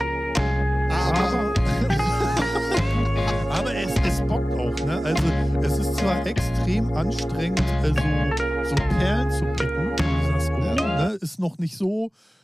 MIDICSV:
0, 0, Header, 1, 6, 480
1, 0, Start_track
1, 0, Key_signature, -5, "minor"
1, 0, Tempo, 801068
1, 939, Time_signature, 12, 3, 24, 8
1, 6647, End_track
2, 0, Start_track
2, 0, Title_t, "Electric slide guitar"
2, 0, Program_c, 0, 29
2, 4, Note_on_c, 0, 70, 64
2, 233, Note_on_c, 0, 68, 68
2, 238, Note_off_c, 0, 70, 0
2, 710, Note_off_c, 0, 68, 0
2, 717, Note_on_c, 0, 68, 74
2, 1136, Note_off_c, 0, 68, 0
2, 1138, Note_on_c, 0, 67, 50
2, 1179, Note_off_c, 0, 67, 0
2, 1194, Note_on_c, 0, 68, 73
2, 1433, Note_off_c, 0, 68, 0
2, 1448, Note_on_c, 0, 70, 70
2, 1672, Note_on_c, 0, 73, 69
2, 1680, Note_off_c, 0, 70, 0
2, 2361, Note_off_c, 0, 73, 0
2, 4779, Note_on_c, 0, 73, 67
2, 4982, Note_off_c, 0, 73, 0
2, 4982, Note_on_c, 0, 69, 53
2, 5021, Note_off_c, 0, 69, 0
2, 5032, Note_on_c, 0, 70, 78
2, 5252, Note_off_c, 0, 70, 0
2, 5254, Note_on_c, 0, 68, 63
2, 5750, Note_off_c, 0, 68, 0
2, 5754, Note_on_c, 0, 70, 72
2, 5988, Note_on_c, 0, 73, 70
2, 5992, Note_off_c, 0, 70, 0
2, 6461, Note_on_c, 0, 77, 81
2, 6476, Note_off_c, 0, 73, 0
2, 6647, Note_off_c, 0, 77, 0
2, 6647, End_track
3, 0, Start_track
3, 0, Title_t, "Clean electric guitar"
3, 0, Program_c, 1, 27
3, 211, Note_on_c, 1, 65, 42
3, 224, Note_on_c, 1, 61, 38
3, 231, Note_on_c, 1, 56, 36
3, 359, Note_off_c, 1, 65, 0
3, 365, Note_off_c, 1, 61, 0
3, 369, Note_off_c, 1, 56, 0
3, 684, Note_on_c, 1, 65, 40
3, 696, Note_on_c, 1, 61, 35
3, 704, Note_on_c, 1, 56, 33
3, 835, Note_off_c, 1, 65, 0
3, 841, Note_off_c, 1, 61, 0
3, 845, Note_off_c, 1, 56, 0
3, 929, Note_on_c, 1, 46, 56
3, 933, Note_on_c, 1, 56, 58
3, 939, Note_on_c, 1, 61, 66
3, 945, Note_on_c, 1, 65, 71
3, 1078, Note_off_c, 1, 46, 0
3, 1080, Note_off_c, 1, 56, 0
3, 1083, Note_off_c, 1, 61, 0
3, 1086, Note_off_c, 1, 65, 0
3, 1643, Note_on_c, 1, 65, 43
3, 1655, Note_on_c, 1, 61, 42
3, 1661, Note_on_c, 1, 56, 40
3, 1795, Note_off_c, 1, 65, 0
3, 1801, Note_off_c, 1, 61, 0
3, 1804, Note_off_c, 1, 56, 0
3, 1893, Note_on_c, 1, 46, 51
3, 1902, Note_on_c, 1, 56, 52
3, 1906, Note_on_c, 1, 61, 55
3, 1908, Note_on_c, 1, 65, 58
3, 2040, Note_off_c, 1, 46, 0
3, 2044, Note_off_c, 1, 56, 0
3, 2046, Note_off_c, 1, 61, 0
3, 2047, Note_off_c, 1, 65, 0
3, 2373, Note_on_c, 1, 46, 67
3, 2375, Note_on_c, 1, 56, 74
3, 2379, Note_on_c, 1, 61, 68
3, 2384, Note_on_c, 1, 65, 77
3, 2520, Note_off_c, 1, 46, 0
3, 2521, Note_off_c, 1, 56, 0
3, 2523, Note_off_c, 1, 61, 0
3, 2525, Note_off_c, 1, 65, 0
3, 3090, Note_on_c, 1, 65, 58
3, 3101, Note_on_c, 1, 61, 52
3, 3109, Note_on_c, 1, 56, 41
3, 3238, Note_off_c, 1, 65, 0
3, 3244, Note_off_c, 1, 61, 0
3, 3248, Note_off_c, 1, 56, 0
3, 3583, Note_on_c, 1, 65, 51
3, 3591, Note_on_c, 1, 61, 43
3, 3596, Note_on_c, 1, 56, 42
3, 3725, Note_off_c, 1, 65, 0
3, 3729, Note_off_c, 1, 61, 0
3, 3731, Note_off_c, 1, 56, 0
3, 3812, Note_on_c, 1, 46, 65
3, 3820, Note_on_c, 1, 56, 72
3, 3822, Note_on_c, 1, 61, 76
3, 3829, Note_on_c, 1, 65, 67
3, 3959, Note_off_c, 1, 46, 0
3, 3963, Note_off_c, 1, 56, 0
3, 3964, Note_off_c, 1, 61, 0
3, 3967, Note_off_c, 1, 65, 0
3, 4535, Note_on_c, 1, 65, 50
3, 4543, Note_on_c, 1, 61, 43
3, 4555, Note_on_c, 1, 56, 43
3, 4681, Note_off_c, 1, 65, 0
3, 4684, Note_off_c, 1, 61, 0
3, 4691, Note_off_c, 1, 56, 0
3, 4778, Note_on_c, 1, 46, 50
3, 4786, Note_on_c, 1, 56, 52
3, 4786, Note_on_c, 1, 61, 52
3, 4798, Note_on_c, 1, 65, 59
3, 4922, Note_off_c, 1, 46, 0
3, 4926, Note_off_c, 1, 56, 0
3, 4926, Note_off_c, 1, 61, 0
3, 4932, Note_off_c, 1, 65, 0
3, 5262, Note_on_c, 1, 46, 62
3, 5270, Note_on_c, 1, 56, 62
3, 5271, Note_on_c, 1, 61, 59
3, 5276, Note_on_c, 1, 65, 67
3, 5404, Note_off_c, 1, 46, 0
3, 5408, Note_off_c, 1, 56, 0
3, 5408, Note_off_c, 1, 61, 0
3, 5411, Note_off_c, 1, 65, 0
3, 5989, Note_on_c, 1, 65, 43
3, 5997, Note_on_c, 1, 61, 39
3, 6012, Note_on_c, 1, 56, 37
3, 6127, Note_off_c, 1, 65, 0
3, 6131, Note_off_c, 1, 61, 0
3, 6138, Note_off_c, 1, 56, 0
3, 6469, Note_on_c, 1, 65, 42
3, 6479, Note_on_c, 1, 61, 38
3, 6482, Note_on_c, 1, 56, 40
3, 6606, Note_off_c, 1, 65, 0
3, 6611, Note_off_c, 1, 61, 0
3, 6613, Note_off_c, 1, 56, 0
3, 6647, End_track
4, 0, Start_track
4, 0, Title_t, "Tonewheel organ"
4, 0, Program_c, 2, 16
4, 0, Note_on_c, 2, 53, 60
4, 0, Note_on_c, 2, 58, 60
4, 0, Note_on_c, 2, 61, 60
4, 0, Note_on_c, 2, 68, 58
4, 912, Note_off_c, 2, 68, 0
4, 915, Note_off_c, 2, 53, 0
4, 916, Note_off_c, 2, 61, 0
4, 917, Note_off_c, 2, 58, 0
4, 921, Note_on_c, 2, 65, 60
4, 927, Note_on_c, 2, 58, 62
4, 3785, Note_off_c, 2, 65, 0
4, 3789, Note_off_c, 2, 58, 0
4, 3818, Note_on_c, 2, 58, 63
4, 3821, Note_on_c, 2, 61, 63
4, 3821, Note_on_c, 2, 65, 56
4, 3821, Note_on_c, 2, 68, 63
4, 6647, Note_off_c, 2, 58, 0
4, 6647, Note_off_c, 2, 61, 0
4, 6647, Note_off_c, 2, 65, 0
4, 6647, Note_off_c, 2, 68, 0
4, 6647, End_track
5, 0, Start_track
5, 0, Title_t, "Fingered electric bass"
5, 0, Program_c, 3, 33
5, 0, Note_on_c, 3, 37, 65
5, 197, Note_off_c, 3, 37, 0
5, 221, Note_on_c, 3, 36, 79
5, 918, Note_off_c, 3, 36, 0
5, 938, Note_on_c, 3, 34, 66
5, 1637, Note_off_c, 3, 34, 0
5, 1662, Note_on_c, 3, 32, 78
5, 2359, Note_off_c, 3, 32, 0
5, 2377, Note_on_c, 3, 36, 66
5, 3076, Note_off_c, 3, 36, 0
5, 3101, Note_on_c, 3, 37, 78
5, 3798, Note_off_c, 3, 37, 0
5, 3819, Note_on_c, 3, 34, 66
5, 4517, Note_off_c, 3, 34, 0
5, 4543, Note_on_c, 3, 36, 77
5, 5239, Note_off_c, 3, 36, 0
5, 5258, Note_on_c, 3, 37, 69
5, 5955, Note_off_c, 3, 37, 0
5, 5985, Note_on_c, 3, 39, 75
5, 6647, Note_off_c, 3, 39, 0
5, 6647, End_track
6, 0, Start_track
6, 0, Title_t, "Drums"
6, 211, Note_on_c, 9, 42, 68
6, 221, Note_on_c, 9, 38, 82
6, 270, Note_off_c, 9, 42, 0
6, 281, Note_off_c, 9, 38, 0
6, 694, Note_on_c, 9, 42, 43
6, 754, Note_off_c, 9, 42, 0
6, 934, Note_on_c, 9, 42, 56
6, 936, Note_on_c, 9, 36, 73
6, 994, Note_off_c, 9, 42, 0
6, 996, Note_off_c, 9, 36, 0
6, 1419, Note_on_c, 9, 42, 44
6, 1429, Note_on_c, 9, 38, 27
6, 1479, Note_off_c, 9, 42, 0
6, 1489, Note_off_c, 9, 38, 0
6, 1659, Note_on_c, 9, 42, 58
6, 1669, Note_on_c, 9, 38, 77
6, 1719, Note_off_c, 9, 42, 0
6, 1729, Note_off_c, 9, 38, 0
6, 2135, Note_on_c, 9, 42, 51
6, 2195, Note_off_c, 9, 42, 0
6, 2375, Note_on_c, 9, 36, 93
6, 2375, Note_on_c, 9, 42, 67
6, 2435, Note_off_c, 9, 36, 0
6, 2435, Note_off_c, 9, 42, 0
6, 2861, Note_on_c, 9, 42, 56
6, 2921, Note_off_c, 9, 42, 0
6, 3099, Note_on_c, 9, 42, 72
6, 3110, Note_on_c, 9, 38, 92
6, 3159, Note_off_c, 9, 42, 0
6, 3170, Note_off_c, 9, 38, 0
6, 3584, Note_on_c, 9, 42, 52
6, 3644, Note_off_c, 9, 42, 0
6, 3821, Note_on_c, 9, 36, 82
6, 3821, Note_on_c, 9, 42, 58
6, 3880, Note_off_c, 9, 36, 0
6, 3881, Note_off_c, 9, 42, 0
6, 4306, Note_on_c, 9, 42, 47
6, 4366, Note_off_c, 9, 42, 0
6, 4536, Note_on_c, 9, 42, 65
6, 4546, Note_on_c, 9, 38, 74
6, 4596, Note_off_c, 9, 42, 0
6, 4606, Note_off_c, 9, 38, 0
6, 5016, Note_on_c, 9, 42, 53
6, 5076, Note_off_c, 9, 42, 0
6, 5255, Note_on_c, 9, 42, 62
6, 5259, Note_on_c, 9, 36, 90
6, 5315, Note_off_c, 9, 42, 0
6, 5319, Note_off_c, 9, 36, 0
6, 5740, Note_on_c, 9, 42, 52
6, 5800, Note_off_c, 9, 42, 0
6, 5978, Note_on_c, 9, 42, 67
6, 5989, Note_on_c, 9, 38, 89
6, 6038, Note_off_c, 9, 42, 0
6, 6049, Note_off_c, 9, 38, 0
6, 6460, Note_on_c, 9, 42, 47
6, 6520, Note_off_c, 9, 42, 0
6, 6647, End_track
0, 0, End_of_file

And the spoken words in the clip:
Aber, Aber, gut, aber es, es bockt auch, ne? Also es ist zwar extrem anstrengend, äh, so, so Perlen zu picken, wo du sagst, oh, Ja. ne, ist noch nicht so,